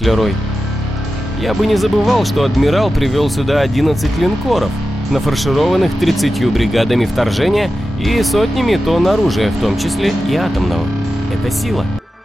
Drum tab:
HH |oooooooo|oooooooo|oooooooo|
SD |----o---|----o---|----o---|
BD |o----o--|o----o--|o----o--|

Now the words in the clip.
Лерой. «Я бы не забывал, что адмирал привел сюда 11 линкоров, нафаршированных 30 бригадами вторжения и сотнями тонн оружия, в том числе и атомного. Это сила».